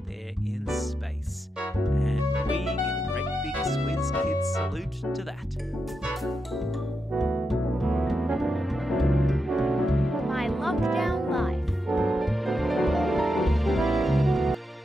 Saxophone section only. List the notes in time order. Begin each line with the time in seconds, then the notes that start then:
2.17 C#5
2.48 D5
2.66 E5
2.77 F#5
3.07 D5
3.26 F#5
3.66 E5
3.96 C#5
4.13 C#5